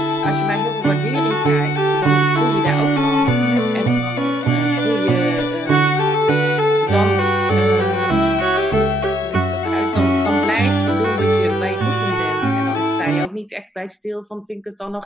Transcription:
Already playing: D3 E4 A4 A5
0.22 D3 G4 G5
0.53 A4 A5
0.82 D3 D4 F#4 F#5
1.13 E4 A4 A5
1.31 F#4
1.44 D3 F#4 A4 F#5
1.75 G4 A4 A5
2.04 D3 F#4 F#5
2.35 E4 A4 A5
2.66 D3 D4 F#4 F#5
2.96 C#4 A4 A5
3.26 B2 B3 D5 F#5
3.56 A3 B4 D5
3.86 B2 B3 D5 F#5
4.17 C#4 B4 D5
4.46 B2 D4 D5 F#5
4.77 B4 D5
5.07 B2 D5 F#5
5.38 B4 D5
5.67 D3 F#4 F#5
5.98 G4 A4 A5
6.14 A4
6.28 D3 F#4 B4 F#5
6.57 A4 A5
6.88 G2 G4 D5 F#5
7.18 F#4 B4 G5
7.48 G2 A4 D5 F#5
7.79 G4 B4 G5
7.95 F#4
8.09 C#2 E4 E5 G5
8.40 F#4 C#5 E5
8.57 G4
8.70 C#2 A4 E5 G5
9.02 G4 C#5 E5
9.32 F#2 F#4 E5
9.63 E4 A4 F#5
9.93 F#2 C#4 F#4 E5
10.25 D4 A4 F#5
10.43 E4
10.55 G2 D4 G4 D5
10.86 E4 B4 G5
11.04 F#4
11.18 G2 G4 A4 D5
11.47 G4 B4 G5
11.79 A2 F#4 D5
12.10 A4 F#5
12.40 A2 C#4 G4 G5
12.75 E4 A4 A5
13.05 D3 D4 F#4 F#5

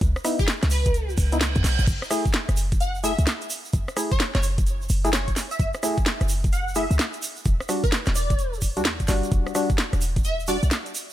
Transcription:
0.01 C#2, kick, closed hi-hat, shaker
0.16 cross-stick, shaker
0.24 B3 D#4 E4, cross-stick, open hi-hat, shaker
0.39 G#4, kick, closed hi-hat, shaker
0.48 snare, shaker
0.63 C#2, cross-stick, snare, closed hi-hat, shaker
0.70 B4, open hi-hat, shaker
0.85 kick, closed hi-hat, shaker
0.94 closed hi-hat, reverse cymbal, shaker
1.09 shaker
1.18 C#2, kick, open hi-hat, shaker
1.32 B3 D#4 E4, closed hi-hat, shaker
1.41 snare, shaker
1.55 E2, kick, closed hi-hat, shaker
1.64 B1, snare, open hi-hat, shaker
1.79 G#1, closed hi-hat, shaker
1.87 F#1, kick, closed hi-hat, crash, shaker
2.02 cross-stick, shaker
2.10 A3 E4 G#4, cross-stick, open hi-hat, shaker
2.25 kick, closed hi-hat, shaker
2.33 snare, shaker
2.49 F#1, cross-stick, closed hi-hat, shaker
2.57 open hi-hat, shaker
2.72 kick, closed hi-hat, shaker
2.80 F#5, closed hi-hat, shaker
2.95 shaker
3.04 A3 E4 G#4 E5, open hi-hat, shaker
3.18 C#2, closed hi-hat, shaker
3.27 snare, shaker
3.41 closed hi-hat, shaker
3.50 open hi-hat, shaker
3.65 shaker
3.73 F#1, kick, closed hi-hat, shaker
3.88 cross-stick, shaker
3.97 A3 E4 G#4, cross-stick, open hi-hat, shaker
4.11 C#5, kick, closed hi-hat, shaker
4.20 snare, shaker
4.35 F#1 C#5, cross-stick, snare, closed hi-hat, shaker
4.43 open hi-hat, shaker
4.58 kick, closed hi-hat, shaker
4.67 closed hi-hat, shaker
4.82 shaker
4.89 F#1, open hi-hat, shaker
5.04 A3 E4 G#4, closed hi-hat, shaker
5.13 C#5, snare, shaker
5.28 E1, kick, closed hi-hat, shaker
5.36 snare, open hi-hat, shaker
5.51 E5, closed hi-hat, shaker
5.60 F#1 E5, kick, closed hi-hat, shaker
5.74 cross-stick, shaker
5.83 A3 E4 G#4, cross-stick, open hi-hat, shaker
5.98 kick, closed hi-hat, shaker
6.06 snare, shaker
6.21 F#1, cross-stick, closed hi-hat, shaker
6.29 open hi-hat, shaker
6.44 kick, closed hi-hat, shaker
6.53 F#5, closed hi-hat, shaker
6.68 shaker
6.75 A3 E4 G#4 E5, open hi-hat, shaker
6.91 C#2, closed hi-hat, shaker
6.99 snare, shaker
7.13 closed hi-hat, shaker
7.22 open hi-hat, shaker
7.36 shaker
7.45 E1, kick, closed hi-hat, shaker
7.60 cross-stick, shaker
7.69 G3 D4 F#4, cross-stick, open hi-hat, shaker
7.84 B4, kick, closed hi-hat, shaker
7.92 snare, shaker
8.06 E1, cross-stick, snare, closed hi-hat, shaker
8.15 D5, open hi-hat, shaker
8.30 kick, closed hi-hat, shaker
8.39 closed hi-hat, shaker
8.54 shaker
8.62 kick, open hi-hat, shaker
8.77 E2 G3 D4 F#4, closed hi-hat, shaker
8.85 snare, shaker
9.00 kick, closed hi-hat, shaker
9.08 G1 G3 D4 F#4, snare, open hi-hat, shaker
9.23 closed hi-hat, shaker
9.32 E1, kick, closed hi-hat, shaker
9.47 cross-stick, shaker
9.55 G3 D4 F#4, cross-stick, open hi-hat, shaker
9.70 kick, closed hi-hat, shaker
9.78 snare, shaker
9.93 E1, cross-stick, closed hi-hat, shaker
10.01 open hi-hat, shaker
10.16 kick, closed hi-hat, shaker
10.24 E5, closed hi-hat, shaker
10.40 shaker
10.47 G3 D4 F#4 D5, open hi-hat, shaker
10.63 B1, closed hi-hat, shaker
10.71 snare, shaker
10.86 closed hi-hat, shaker
10.95 open hi-hat, shaker
11.10 shaker

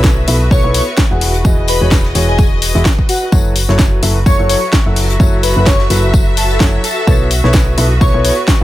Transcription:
Already playing: B1 B3 E4 F#4 A4 B4 C#5 E5
0.04 kick, snare, tambourine
0.28 B1 B3 E4 A4 B4 E5, open hi-hat, tambourine
0.51 B1 B3 E4 A4 B4 C#5, kick, tambourine
0.64 B1 B3 E4 A4 B4 C#5
0.74 C#5, open hi-hat, tambourine
0.97 kick, snare, tambourine
1.11 E1 E3 E4 F#4 G#4 F#5
1.21 open hi-hat
1.34 closed hi-hat
1.43 E1 E3 E4 F#4 G#4 D#5, kick, tambourine
1.68 B4, open hi-hat, tambourine
1.81 E1 E3 E4 F#4 G#4 C#5
1.91 kick, snare, tambourine
2.04 snare
2.15 E1 E3 E4 F#4 G#4 C#5, snare, open hi-hat, tambourine
2.28 G#4
2.38 kick, tambourine
2.62 open hi-hat, tambourine
2.75 E1 E3 E4 F#4 G#4 E5, closed hi-hat
2.85 kick, snare, tambourine
2.99 kick
3.09 F#4, open hi-hat, tambourine
3.22 F#4
3.32 F#1 F#3 E4 F#4 A4 C#5, kick, tambourine
3.56 open hi-hat, tambourine
3.69 F#1 F#3 E4 F#4 A4 C#5, snare
3.79 kick, snare, tambourine
4.03 F#1 F#3 E4 F#4 A4 E5, open hi-hat, tambourine
4.26 F#1 F#3 E4 F#4 A4 C#5, kick, tambourine
4.39 F#1 F#3 E4 F#4 A4 C#5
4.49 C#5, open hi-hat, tambourine
4.64 E5
4.72 kick, snare, tambourine
4.86 F#1 F#3 E4 F#4 A4 E5
4.96 open hi-hat
5.10 closed hi-hat
5.20 F#1 F#3 E4 F#4 A4 C#5, kick, tambourine
5.43 B4, open hi-hat, tambourine
5.56 F#1 F#3 E4 F#4 A4 B4
5.66 C#5, kick, snare, tambourine
5.80 snare
5.90 F#1 F#3 E4 F#4 A4 B4, snare, open hi-hat, tambourine
6.14 kick, tambourine
6.37 A4, open hi-hat, tambourine
6.50 closed hi-hat
6.60 F#1 F#3 E4 F#4 A4 C#5, kick, snare, tambourine
6.84 A4, open hi-hat, tambourine
7.07 B1 B3 E4 A4 B4 C#5, kick, tambourine
7.31 open hi-hat, tambourine
7.40 B1 E4 A4 B4
7.44 B3 B4 C#5, snare
7.53 kick, snare, tambourine
7.78 B1 B3 E4 A4 B4 E5, open hi-hat, tambourine
8.01 B1 B3 E4 A4 B4 C#5, kick, tambourine
8.14 B1 B3 E4 A4 B4 C#5
8.24 C#5, open hi-hat, tambourine
8.48 kick, snare, tambourine

